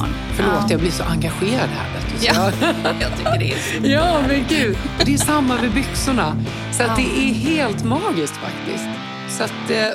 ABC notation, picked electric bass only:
X:1
M:4/4
L:1/8
Q:1/4=122
K:Dm
V:1 name="Picked electric bass" clef=bass
C,, D,,, D,,, C,, D,,, D,,,2 F,,, | D,,, D,,, A,,,2 D,,, D,,, F,,, D,,, | C,, D,,, D,,, C,, D,,, D,,,2 F,,, | D,,, D,,, A,,,2 D,,, D,,, F,,, D,,, |
z8 |]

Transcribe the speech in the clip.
Barn. Förlåt, ja. jag blir så engagerad här. Vet du, så ja. jag... jag tycker det är super Ja, men gud. Och det är samma med byxorna. Så ja. det är helt magiskt faktiskt. Så att, eh,